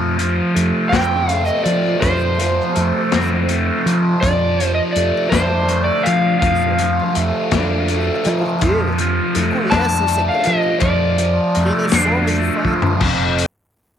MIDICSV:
0, 0, Header, 1, 5, 480
1, 0, Start_track
1, 0, Tempo, 732601
1, 1331, Time_signature, 6, 3, 24, 8
1, 8821, End_track
2, 0, Start_track
2, 0, Title_t, "Electric slide guitar"
2, 0, Program_c, 0, 29
2, 585, Note_on_c, 0, 79, 96
2, 860, Note_off_c, 0, 79, 0
2, 860, Note_on_c, 0, 77, 96
2, 931, Note_off_c, 0, 77, 0
2, 957, Note_on_c, 0, 75, 94
2, 1071, Note_off_c, 0, 75, 0
2, 1074, Note_on_c, 0, 74, 91
2, 1312, Note_on_c, 0, 72, 76
2, 1330, Note_off_c, 0, 74, 0
2, 2497, Note_off_c, 0, 72, 0
2, 2758, Note_on_c, 0, 74, 87
2, 3107, Note_off_c, 0, 74, 0
2, 3109, Note_on_c, 0, 75, 93
2, 3145, Note_off_c, 0, 75, 0
2, 3227, Note_on_c, 0, 74, 68
2, 3470, Note_on_c, 0, 72, 91
2, 3488, Note_off_c, 0, 74, 0
2, 3826, Note_off_c, 0, 72, 0
2, 3828, Note_on_c, 0, 74, 88
2, 3954, Note_on_c, 0, 77, 95
2, 3965, Note_off_c, 0, 74, 0
2, 4183, Note_off_c, 0, 77, 0
2, 4191, Note_on_c, 0, 77, 85
2, 5375, Note_off_c, 0, 77, 0
2, 6360, Note_on_c, 0, 81, 94
2, 6699, Note_off_c, 0, 81, 0
2, 6741, Note_on_c, 0, 77, 95
2, 6852, Note_on_c, 0, 75, 87
2, 6859, Note_off_c, 0, 77, 0
2, 7074, Note_off_c, 0, 75, 0
2, 7079, Note_on_c, 0, 74, 79
2, 7852, Note_off_c, 0, 74, 0
2, 7852, Note_on_c, 0, 72, 79
2, 8255, Note_off_c, 0, 72, 0
2, 8821, End_track
3, 0, Start_track
3, 0, Title_t, "Distorted electric guitar"
3, 0, Program_c, 1, 30
3, 0, Note_on_c, 1, 53, 70
3, 0, Note_on_c, 1, 57, 58
3, 0, Note_on_c, 1, 60, 65
3, 120, Note_off_c, 1, 53, 0
3, 123, Note_on_c, 1, 53, 62
3, 353, Note_off_c, 1, 57, 0
3, 356, Note_on_c, 1, 57, 61
3, 607, Note_off_c, 1, 60, 0
3, 610, Note_on_c, 1, 60, 70
3, 837, Note_off_c, 1, 57, 0
3, 840, Note_on_c, 1, 57, 70
3, 1081, Note_off_c, 1, 53, 0
3, 1084, Note_on_c, 1, 53, 72
3, 1328, Note_off_c, 1, 53, 0
3, 1331, Note_on_c, 1, 53, 68
3, 1563, Note_off_c, 1, 53, 0
3, 1566, Note_on_c, 1, 53, 59
3, 1802, Note_off_c, 1, 57, 0
3, 1805, Note_on_c, 1, 57, 59
3, 1811, Note_off_c, 1, 60, 0
3, 2045, Note_on_c, 1, 60, 65
3, 2283, Note_off_c, 1, 57, 0
3, 2285, Note_on_c, 1, 57, 63
3, 2526, Note_off_c, 1, 53, 0
3, 2529, Note_on_c, 1, 53, 64
3, 2768, Note_off_c, 1, 53, 0
3, 2769, Note_off_c, 1, 60, 0
3, 2770, Note_on_c, 1, 53, 72
3, 3018, Note_off_c, 1, 53, 0
3, 3021, Note_on_c, 1, 53, 65
3, 3250, Note_off_c, 1, 57, 0
3, 3253, Note_on_c, 1, 57, 64
3, 3488, Note_on_c, 1, 62, 71
3, 3724, Note_off_c, 1, 57, 0
3, 3726, Note_on_c, 1, 57, 66
3, 3974, Note_off_c, 1, 53, 0
3, 3977, Note_on_c, 1, 53, 67
3, 4215, Note_off_c, 1, 53, 0
3, 4218, Note_on_c, 1, 53, 69
3, 4455, Note_off_c, 1, 53, 0
3, 4458, Note_on_c, 1, 53, 61
3, 4688, Note_off_c, 1, 57, 0
3, 4690, Note_on_c, 1, 57, 65
3, 4941, Note_off_c, 1, 62, 0
3, 4944, Note_on_c, 1, 62, 66
3, 5181, Note_off_c, 1, 57, 0
3, 5184, Note_on_c, 1, 57, 67
3, 5419, Note_off_c, 1, 53, 0
3, 5422, Note_on_c, 1, 53, 68
3, 5650, Note_off_c, 1, 53, 0
3, 5652, Note_on_c, 1, 53, 66
3, 5890, Note_off_c, 1, 53, 0
3, 5892, Note_on_c, 1, 53, 66
3, 6126, Note_off_c, 1, 57, 0
3, 6129, Note_on_c, 1, 57, 63
3, 6364, Note_off_c, 1, 62, 0
3, 6367, Note_on_c, 1, 62, 70
3, 6593, Note_off_c, 1, 57, 0
3, 6601, Note_on_c, 1, 57, 61
3, 6841, Note_off_c, 1, 53, 0
3, 6844, Note_on_c, 1, 53, 71
3, 7075, Note_off_c, 1, 53, 0
3, 7083, Note_on_c, 1, 53, 67
3, 7319, Note_off_c, 1, 53, 0
3, 7327, Note_on_c, 1, 53, 63
3, 7562, Note_off_c, 1, 57, 0
3, 7566, Note_off_c, 1, 62, 0
3, 7570, Note_on_c, 1, 57, 66
3, 7811, Note_on_c, 1, 62, 69
3, 8029, Note_off_c, 1, 57, 0
3, 8037, Note_on_c, 1, 57, 61
3, 8278, Note_off_c, 1, 53, 0
3, 8286, Note_on_c, 1, 53, 66
3, 8521, Note_off_c, 1, 57, 0
3, 8521, Note_on_c, 1, 41, 106
3, 8526, Note_off_c, 1, 53, 0
3, 8528, Note_off_c, 1, 62, 0
3, 8821, Note_off_c, 1, 41, 0
3, 8821, End_track
4, 0, Start_track
4, 0, Title_t, "Fingered electric bass"
4, 0, Program_c, 2, 33
4, 0, Note_on_c, 2, 41, 106
4, 258, Note_off_c, 2, 41, 0
4, 369, Note_on_c, 2, 41, 91
4, 462, Note_off_c, 2, 41, 0
4, 607, Note_on_c, 2, 41, 102
4, 978, Note_off_c, 2, 41, 0
4, 1085, Note_on_c, 2, 53, 78
4, 1272, Note_off_c, 2, 53, 0
4, 1328, Note_on_c, 2, 41, 93
4, 1699, Note_off_c, 2, 41, 0
4, 1813, Note_on_c, 2, 41, 93
4, 1905, Note_off_c, 2, 41, 0
4, 2053, Note_on_c, 2, 41, 96
4, 2422, Note_off_c, 2, 41, 0
4, 2528, Note_on_c, 2, 53, 82
4, 2715, Note_off_c, 2, 53, 0
4, 2771, Note_on_c, 2, 41, 101
4, 3141, Note_off_c, 2, 41, 0
4, 3251, Note_on_c, 2, 41, 83
4, 3344, Note_off_c, 2, 41, 0
4, 3488, Note_on_c, 2, 41, 86
4, 3860, Note_off_c, 2, 41, 0
4, 3976, Note_on_c, 2, 53, 83
4, 4160, Note_off_c, 2, 53, 0
4, 4208, Note_on_c, 2, 41, 94
4, 4579, Note_off_c, 2, 41, 0
4, 4695, Note_on_c, 2, 41, 93
4, 4786, Note_off_c, 2, 41, 0
4, 4931, Note_on_c, 2, 41, 84
4, 5301, Note_off_c, 2, 41, 0
4, 5412, Note_on_c, 2, 53, 79
4, 5597, Note_off_c, 2, 53, 0
4, 5651, Note_on_c, 2, 41, 104
4, 6020, Note_off_c, 2, 41, 0
4, 6132, Note_on_c, 2, 41, 97
4, 6224, Note_off_c, 2, 41, 0
4, 6369, Note_on_c, 2, 41, 87
4, 6739, Note_off_c, 2, 41, 0
4, 6860, Note_on_c, 2, 53, 82
4, 7041, Note_off_c, 2, 53, 0
4, 7087, Note_on_c, 2, 41, 107
4, 7457, Note_off_c, 2, 41, 0
4, 7577, Note_on_c, 2, 41, 92
4, 7666, Note_off_c, 2, 41, 0
4, 7814, Note_on_c, 2, 41, 85
4, 8180, Note_off_c, 2, 41, 0
4, 8287, Note_on_c, 2, 53, 80
4, 8471, Note_off_c, 2, 53, 0
4, 8530, Note_on_c, 2, 29, 89
4, 8821, Note_off_c, 2, 29, 0
4, 8821, End_track
5, 0, Start_track
5, 0, Title_t, "Drums"
5, 124, Note_on_c, 9, 42, 61
5, 190, Note_off_c, 9, 42, 0
5, 369, Note_on_c, 9, 42, 62
5, 435, Note_off_c, 9, 42, 0
5, 606, Note_on_c, 9, 36, 70
5, 609, Note_on_c, 9, 42, 83
5, 612, Note_on_c, 9, 38, 104
5, 672, Note_off_c, 9, 36, 0
5, 675, Note_off_c, 9, 42, 0
5, 678, Note_off_c, 9, 38, 0
5, 845, Note_on_c, 9, 42, 55
5, 910, Note_off_c, 9, 42, 0
5, 1085, Note_on_c, 9, 42, 56
5, 1150, Note_off_c, 9, 42, 0
5, 1325, Note_on_c, 9, 36, 104
5, 1326, Note_on_c, 9, 42, 77
5, 1391, Note_off_c, 9, 36, 0
5, 1391, Note_off_c, 9, 42, 0
5, 1569, Note_on_c, 9, 42, 59
5, 1635, Note_off_c, 9, 42, 0
5, 1806, Note_on_c, 9, 42, 57
5, 1871, Note_off_c, 9, 42, 0
5, 2044, Note_on_c, 9, 42, 71
5, 2047, Note_on_c, 9, 38, 101
5, 2109, Note_off_c, 9, 42, 0
5, 2112, Note_off_c, 9, 38, 0
5, 2285, Note_on_c, 9, 42, 57
5, 2350, Note_off_c, 9, 42, 0
5, 2534, Note_on_c, 9, 42, 54
5, 2599, Note_off_c, 9, 42, 0
5, 2769, Note_on_c, 9, 36, 108
5, 2773, Note_on_c, 9, 42, 77
5, 2835, Note_off_c, 9, 36, 0
5, 2839, Note_off_c, 9, 42, 0
5, 3015, Note_on_c, 9, 42, 61
5, 3081, Note_off_c, 9, 42, 0
5, 3248, Note_on_c, 9, 42, 61
5, 3313, Note_off_c, 9, 42, 0
5, 3486, Note_on_c, 9, 36, 70
5, 3486, Note_on_c, 9, 42, 81
5, 3489, Note_on_c, 9, 38, 97
5, 3551, Note_off_c, 9, 36, 0
5, 3552, Note_off_c, 9, 42, 0
5, 3554, Note_off_c, 9, 38, 0
5, 3726, Note_on_c, 9, 42, 61
5, 3791, Note_off_c, 9, 42, 0
5, 3969, Note_on_c, 9, 42, 56
5, 4035, Note_off_c, 9, 42, 0
5, 4207, Note_on_c, 9, 42, 83
5, 4208, Note_on_c, 9, 36, 114
5, 4273, Note_off_c, 9, 36, 0
5, 4273, Note_off_c, 9, 42, 0
5, 4446, Note_on_c, 9, 42, 60
5, 4511, Note_off_c, 9, 42, 0
5, 4686, Note_on_c, 9, 42, 64
5, 4752, Note_off_c, 9, 42, 0
5, 4924, Note_on_c, 9, 42, 78
5, 4926, Note_on_c, 9, 36, 72
5, 4927, Note_on_c, 9, 38, 98
5, 4989, Note_off_c, 9, 42, 0
5, 4992, Note_off_c, 9, 36, 0
5, 4992, Note_off_c, 9, 38, 0
5, 5165, Note_on_c, 9, 42, 56
5, 5231, Note_off_c, 9, 42, 0
5, 5403, Note_on_c, 9, 42, 55
5, 5469, Note_off_c, 9, 42, 0
5, 5643, Note_on_c, 9, 42, 85
5, 5648, Note_on_c, 9, 36, 113
5, 5709, Note_off_c, 9, 42, 0
5, 5714, Note_off_c, 9, 36, 0
5, 5886, Note_on_c, 9, 42, 60
5, 5951, Note_off_c, 9, 42, 0
5, 6125, Note_on_c, 9, 42, 64
5, 6191, Note_off_c, 9, 42, 0
5, 6364, Note_on_c, 9, 42, 75
5, 6367, Note_on_c, 9, 36, 70
5, 6367, Note_on_c, 9, 38, 104
5, 6430, Note_off_c, 9, 42, 0
5, 6432, Note_off_c, 9, 38, 0
5, 6433, Note_off_c, 9, 36, 0
5, 6604, Note_on_c, 9, 42, 52
5, 6670, Note_off_c, 9, 42, 0
5, 6838, Note_on_c, 9, 42, 56
5, 6903, Note_off_c, 9, 42, 0
5, 7078, Note_on_c, 9, 42, 75
5, 7087, Note_on_c, 9, 36, 106
5, 7143, Note_off_c, 9, 42, 0
5, 7153, Note_off_c, 9, 36, 0
5, 7326, Note_on_c, 9, 42, 61
5, 7392, Note_off_c, 9, 42, 0
5, 7566, Note_on_c, 9, 42, 65
5, 7632, Note_off_c, 9, 42, 0
5, 7808, Note_on_c, 9, 42, 87
5, 7811, Note_on_c, 9, 38, 100
5, 7874, Note_off_c, 9, 42, 0
5, 7876, Note_off_c, 9, 38, 0
5, 8041, Note_on_c, 9, 42, 62
5, 8107, Note_off_c, 9, 42, 0
5, 8286, Note_on_c, 9, 36, 50
5, 8352, Note_off_c, 9, 36, 0
5, 8401, Note_on_c, 9, 43, 86
5, 8467, Note_off_c, 9, 43, 0
5, 8521, Note_on_c, 9, 49, 123
5, 8525, Note_on_c, 9, 36, 110
5, 8586, Note_off_c, 9, 49, 0
5, 8590, Note_off_c, 9, 36, 0
5, 8769, Note_on_c, 9, 42, 70
5, 8821, Note_off_c, 9, 42, 0
5, 8821, End_track
0, 0, End_of_file